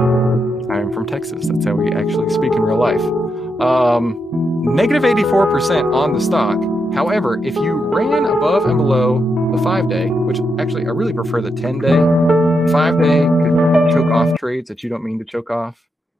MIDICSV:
0, 0, Header, 1, 3, 480
1, 0, Start_track
1, 0, Tempo, 722892
1, 231, Time_signature, 4, 2, 24, 8
1, 9540, End_track
2, 0, Start_track
2, 0, Title_t, "Upright piano"
2, 0, Program_c, 0, 0
2, 0, Note_on_c, 0, 69, 66
2, 211, Note_off_c, 0, 69, 0
2, 8162, Note_on_c, 0, 69, 71
2, 9090, Note_off_c, 0, 69, 0
2, 9125, Note_on_c, 0, 74, 69
2, 9469, Note_off_c, 0, 74, 0
2, 9540, End_track
3, 0, Start_track
3, 0, Title_t, "Tine electric piano"
3, 0, Program_c, 1, 4
3, 0, Control_c, 1, 64, 127
3, 0, Note_on_c, 1, 47, 71
3, 0, Note_on_c, 1, 57, 65
3, 0, Note_on_c, 1, 64, 66
3, 0, Note_on_c, 1, 66, 95
3, 0, Note_on_c, 1, 68, 105
3, 0, Note_on_c, 1, 71, 73
3, 0, Note_on_c, 1, 73, 78
3, 240, Control_c, 1, 64, 0
3, 242, Note_off_c, 1, 57, 0
3, 242, Note_off_c, 1, 68, 0
3, 244, Note_off_c, 1, 47, 0
3, 244, Note_off_c, 1, 71, 0
3, 245, Note_off_c, 1, 73, 0
3, 247, Note_off_c, 1, 64, 0
3, 364, Control_c, 1, 64, 127
3, 459, Note_on_c, 1, 64, 77
3, 482, Note_off_c, 1, 66, 0
3, 918, Note_off_c, 1, 64, 0
3, 949, Note_on_c, 1, 52, 48
3, 954, Note_on_c, 1, 57, 43
3, 958, Note_on_c, 1, 62, 47
3, 1183, Note_on_c, 1, 68, 93
3, 1422, Note_on_c, 1, 69, 95
3, 1434, Note_off_c, 1, 68, 0
3, 1547, Note_off_c, 1, 69, 0
3, 1555, Note_on_c, 1, 69, 90
3, 1643, Note_off_c, 1, 52, 0
3, 1646, Note_off_c, 1, 57, 0
3, 1648, Note_off_c, 1, 62, 0
3, 1662, Note_on_c, 1, 68, 91
3, 1670, Note_off_c, 1, 69, 0
3, 1904, Note_on_c, 1, 66, 86
3, 1914, Note_off_c, 1, 68, 0
3, 2159, Control_c, 1, 64, 0
3, 2267, Control_c, 1, 64, 127
3, 2386, Note_on_c, 1, 64, 74
3, 2402, Note_off_c, 1, 66, 0
3, 2842, Note_off_c, 1, 64, 0
3, 2870, Note_on_c, 1, 52, 44
3, 2874, Note_on_c, 1, 59, 41
3, 2879, Note_on_c, 1, 64, 51
3, 3101, Note_on_c, 1, 68, 79
3, 3329, Note_off_c, 1, 68, 0
3, 3340, Note_on_c, 1, 68, 92
3, 3475, Note_on_c, 1, 71, 87
3, 3483, Note_off_c, 1, 68, 0
3, 3564, Note_off_c, 1, 52, 0
3, 3566, Note_off_c, 1, 59, 0
3, 3568, Note_off_c, 1, 64, 0
3, 3580, Note_on_c, 1, 68, 97
3, 3590, Note_off_c, 1, 71, 0
3, 3822, Note_on_c, 1, 66, 93
3, 3833, Note_off_c, 1, 68, 0
3, 4067, Note_on_c, 1, 54, 52
3, 4071, Note_on_c, 1, 57, 45
3, 4077, Note_on_c, 1, 64, 60
3, 4080, Control_c, 1, 64, 0
3, 4200, Control_c, 1, 64, 127
3, 4296, Note_off_c, 1, 64, 0
3, 4304, Note_on_c, 1, 64, 74
3, 4321, Note_off_c, 1, 66, 0
3, 4761, Note_off_c, 1, 64, 0
3, 4763, Note_off_c, 1, 54, 0
3, 4765, Note_off_c, 1, 57, 0
3, 5021, Note_on_c, 1, 68, 88
3, 5262, Note_on_c, 1, 69, 100
3, 5274, Note_off_c, 1, 68, 0
3, 5387, Note_off_c, 1, 69, 0
3, 5395, Note_on_c, 1, 69, 88
3, 5499, Note_off_c, 1, 69, 0
3, 5500, Note_on_c, 1, 68, 88
3, 5740, Note_on_c, 1, 66, 86
3, 5746, Note_on_c, 1, 47, 52
3, 5751, Note_on_c, 1, 57, 46
3, 5753, Note_off_c, 1, 68, 0
3, 5755, Note_on_c, 1, 64, 58
3, 5761, Control_c, 1, 64, 0
3, 5874, Control_c, 1, 64, 127
3, 6078, Note_off_c, 1, 47, 0
3, 6080, Note_off_c, 1, 57, 0
3, 6083, Note_off_c, 1, 64, 0
3, 6220, Note_on_c, 1, 64, 82
3, 6240, Note_off_c, 1, 66, 0
3, 6301, Note_off_c, 1, 64, 0
3, 6304, Note_on_c, 1, 63, 62
3, 6356, Note_on_c, 1, 64, 77
3, 6360, Note_off_c, 1, 63, 0
3, 6660, Note_on_c, 1, 65, 56
3, 6675, Note_off_c, 1, 64, 0
3, 6705, Note_on_c, 1, 66, 69
3, 6706, Note_off_c, 1, 65, 0
3, 7642, Note_off_c, 1, 66, 0
3, 7885, Note_on_c, 1, 52, 93
3, 7895, Note_on_c, 1, 59, 83
3, 7904, Note_on_c, 1, 68, 62
3, 7915, Note_on_c, 1, 74, 100
3, 7920, Control_c, 1, 64, 0
3, 7948, Note_on_c, 1, 69, 72
3, 7956, Note_off_c, 1, 68, 0
3, 8033, Control_c, 1, 64, 127
3, 8351, Note_off_c, 1, 52, 0
3, 8357, Note_off_c, 1, 59, 0
3, 8366, Note_off_c, 1, 74, 0
3, 8383, Note_off_c, 1, 69, 0
3, 8619, Note_on_c, 1, 52, 68
3, 8627, Note_on_c, 1, 59, 68
3, 8638, Note_on_c, 1, 69, 65
3, 8647, Note_on_c, 1, 74, 71
3, 8852, Note_off_c, 1, 52, 0
3, 8856, Note_off_c, 1, 59, 0
3, 8861, Note_off_c, 1, 69, 0
3, 8866, Note_off_c, 1, 74, 0
3, 8989, Note_on_c, 1, 52, 70
3, 9000, Note_on_c, 1, 59, 61
3, 9009, Note_on_c, 1, 69, 72
3, 9019, Note_on_c, 1, 74, 83
3, 9517, Note_off_c, 1, 52, 0
3, 9522, Note_off_c, 1, 59, 0
3, 9527, Note_off_c, 1, 69, 0
3, 9532, Note_off_c, 1, 74, 0
3, 9540, End_track
0, 0, End_of_file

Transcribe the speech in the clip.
I'm from Texas. That's how we actually speak in real life. Um, negative 84% on the stock. However, if you ran above and below the five day, which actually I really prefer the 10 day the five day could choke off trades that you don't mean to choke off.